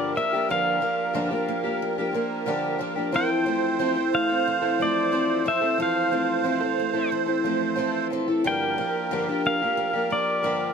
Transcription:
Already playing: twelve-string acoustic guitar G2 D3 F3 A#3 D4 G4, steel-string acoustic guitar F3 A#3 D4, accordion A#4, pedal steel guitar D5
0.15 twelve-string acoustic guitar F3 A#3 D4 G4, steel-string acoustic guitar F3, pedal steel guitar E5
0.33 twelve-string acoustic guitar F3 A#3 D4 G4
0.49 twelve-string acoustic guitar G2 D3 F3 A#3 D4 G4, steel-string acoustic guitar F3, pedal steel guitar F5
0.80 twelve-string acoustic guitar F3 A#3 D4 G4, steel-string acoustic guitar A#3
1.13 twelve-string acoustic guitar G2 D3 F3 A#3 D4 G4, steel-string acoustic guitar D4
1.30 twelve-string acoustic guitar F3 A#3 D4 G4
1.48 steel-string acoustic guitar A#3
1.64 twelve-string acoustic guitar F3 A#3 D4 G4
1.82 steel-string acoustic guitar F3
1.98 twelve-string acoustic guitar F3 A#3 D4 G4
2.13 twelve-string acoustic guitar F3 A#3 D4 G4, steel-string acoustic guitar A#3
2.46 twelve-string acoustic guitar G2 D3 F3 A#3 D4 G4, steel-string acoustic guitar D4
2.79 twelve-string acoustic guitar F3 A#3 D4 G4, steel-string acoustic guitar F3
2.96 twelve-string acoustic guitar F3 A#3 D4 G4
3.12 steel-string acoustic guitar E3, twelve-string acoustic guitar F3 C4 E4 A4, accordion C5, pedal steel guitar G5
3.45 twelve-string acoustic guitar F3 C4 E4 A4, steel-string acoustic guitar A3
3.79 twelve-string acoustic guitar F3 C4 E4 A4, steel-string acoustic guitar C4
3.96 twelve-string acoustic guitar C4 E4 A4
4.13 steel-string acoustic guitar A3, pedal steel guitar F5
4.29 twelve-string acoustic guitar C4 A4
4.48 steel-string acoustic guitar E3
4.62 twelve-string acoustic guitar C4 E4 A4
4.79 twelve-string acoustic guitar F3 C4 E4 A4, steel-string acoustic guitar A3, pedal steel guitar D5
5.12 twelve-string acoustic guitar F3 C4 E4 A4, steel-string acoustic guitar C4
5.44 steel-string acoustic guitar E3, twelve-string acoustic guitar F3 C4 E4 A4, pedal steel guitar E5
5.61 twelve-string acoustic guitar C4 E4 A4
5.78 steel-string acoustic guitar E3, twelve-string acoustic guitar F3 C4 A4
5.82 pedal steel guitar F5
6.11 twelve-string acoustic guitar F3 C4 A4, steel-string acoustic guitar A3
6.43 twelve-string acoustic guitar F3 C4 E4 A4, steel-string acoustic guitar C4
6.60 twelve-string acoustic guitar C4 A4
6.79 steel-string acoustic guitar A3
6.93 twelve-string acoustic guitar C4 E4 A4
7.12 steel-string acoustic guitar E3
7.26 twelve-string acoustic guitar C4 E4 A4
7.44 twelve-string acoustic guitar F3 C4 E4 A4, steel-string acoustic guitar A3
7.76 twelve-string acoustic guitar F3 C4 E4 A4, steel-string acoustic guitar C4
8.10 steel-string acoustic guitar E3, twelve-string acoustic guitar F3 C4 E4 A4
8.28 twelve-string acoustic guitar C4 E4 A4
8.44 twelve-string acoustic guitar G2 D3 F3 A#3 D4 G4, steel-string acoustic guitar F3, accordion A#4, pedal steel guitar G5
8.78 twelve-string acoustic guitar F3 A#3 D4 G4, steel-string acoustic guitar A#3
9.11 twelve-string acoustic guitar G2 D3 F3 A#3 D4 G4, steel-string acoustic guitar D4
9.28 twelve-string acoustic guitar F3 A#3 D4 G4
9.45 steel-string acoustic guitar A#3, pedal steel guitar F5
9.62 twelve-string acoustic guitar F3 A#3 D4 G4
9.77 steel-string acoustic guitar F3
9.93 twelve-string acoustic guitar F3 A#3 D4 G4
10.10 twelve-string acoustic guitar F3 A#3 D4 G4, steel-string acoustic guitar A#3, pedal steel guitar D5
10.43 twelve-string acoustic guitar G2 D3 F3 A#3 D4 G4, steel-string acoustic guitar D4

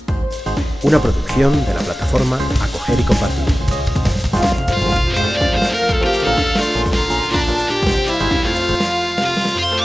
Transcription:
0.08 fm bass G#1, fm electric piano G#3 D#4 F#4 G#4 C5, kick, closed hi-hat, shaker
0.22 soft synth lead C5
0.32 open hi-hat, shaker
0.39 closed hi-hat
0.46 fm bass G#1, fm electric piano G#3 D#4 F#4 G#4 C5, closed hi-hat, shaker
0.57 kick, snare, closed hi-hat, shaker
0.81 soft synth lead C5, open hi-hat, shaker
0.94 fm bass G#1, fm electric piano G#3 D#4 F#4 G#4 C5, soft synth lead C5, closed hi-hat, shaker
1.05 kick, closed hi-hat, shaker
1.29 fm bass G#1, fm electric piano G#3 D#4 F#4 G#4 C5, finger snap, open hi-hat, shaker
1.43 soft synth lead F5, closed hi-hat, shaker
1.54 soft synth lead F5, kick, snare, closed hi-hat, shaker
1.67 fm bass G#1, fm electric piano G#3 D#4 F#4 G#4 C5, soft synth lead F5
1.78 soft synth lead F5, open hi-hat, shaker
1.91 soft synth lead F5, closed hi-hat, shaker
2.02 fm bass C#2, fm electric piano C#3 C#4 F4 G#4 C5, kick, closed hi-hat, shaker
2.16 finger snap
2.26 open hi-hat, shaker
2.33 closed hi-hat
2.40 fm bass C#2, fm electric piano C#3 C#4 F4 G#4 C5, closed hi-hat, shaker
2.50 kick, snare, closed hi-hat, shaker
2.75 soft synth lead G#5, open hi-hat, shaker
2.88 fm bass C#2, fm electric piano C#3 C#4 F4 G#4 C5, closed hi-hat, shaker
2.99 kick, closed hi-hat, shaker
3.12 finger snap
3.23 fm bass C#2, fm electric piano C#3 C#4 F4 G#4 C5, open hi-hat, shaker
3.37 closed hi-hat, shaker
3.47 kick, snare, closed hi-hat, shaker
3.61 fm bass C#2, fm electric piano C#3 C#4 F4 G#4 C5
3.71 fm bass C#2, fm electric piano C#4 F4 G#4 D#5, open hi-hat, shaker
3.85 closed hi-hat, shaker
3.95 fm bass G#1, fm electric piano G#3 D#4 F#4 G#4 C5, kick, closed hi-hat, shaker
4.09 soft synth lead C5
4.20 open hi-hat, shaker
4.27 closed hi-hat
4.33 fm bass G#1, fm electric piano G#3 D#4 F#4 G#4 C5, closed hi-hat, shaker
4.44 kick, snare, closed hi-hat, shaker
4.68 soft synth lead C5, open hi-hat, shaker
4.82 fm bass G#1, fm electric piano G#3 D#4 F#4 G#4 C5, soft synth lead C5, closed hi-hat, shaker
4.92 kick, closed hi-hat, shaker
5.16 fm bass G#2, fm electric piano G#3 D#4 F#4 G#4 C5, finger snap, open hi-hat, shaker
5.30 closed hi-hat, shaker
5.41 kick, snare, closed hi-hat, shaker
5.54 fm bass G#2, fm electric piano D#4 F#4 G#4 C5
5.65 open hi-hat, shaker
5.78 soft synth lead A#4, closed hi-hat, shaker
5.89 fm bass A#1, fm electric piano A#2 C#4 F4 G#4 A#4, kick, closed hi-hat, shaker
6.03 soft synth lead A#4, finger snap
6.13 soft synth lead A#4, open hi-hat, shaker
6.20 closed hi-hat
6.27 fm bass A#1, fm electric piano A#2 C#4 F4 G#4 A#4, closed hi-hat, shaker
6.37 kick, snare, closed hi-hat, shaker
6.62 open hi-hat, shaker
6.75 fm bass A#1, fm electric piano A#2 C#4 F4 G#4 A#4, closed hi-hat, shaker
6.86 kick, closed hi-hat, shaker
7.10 fm bass A#1, fm electric piano A#2 C#4 F4 G#4 A#4, open hi-hat, shaker
7.24 closed hi-hat, shaker
7.34 kick, snare, closed hi-hat, shaker
7.48 fm bass A#1, fm electric piano A#2 C#4 F4 G#4 A#4
7.58 open hi-hat, shaker
7.72 closed hi-hat, shaker
7.83 fm bass G#1, fm electric piano G#3 D#4 F#4 G#4 C5, kick, closed hi-hat, shaker
7.96 soft synth lead C5
8.07 open hi-hat, shaker
8.14 closed hi-hat
8.20 fm bass G#1, fm electric piano G#3 D#4 F#4 G#4 C5, closed hi-hat, shaker
8.31 kick, snare, closed hi-hat, shaker
8.55 soft synth lead C5, open hi-hat, shaker
8.69 fm bass G#1, fm electric piano G#3 D#4 F#4 G#4 C5, soft synth lead C5, closed hi-hat, shaker

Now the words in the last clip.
Una producción de la plataforma Acoger y Compartir.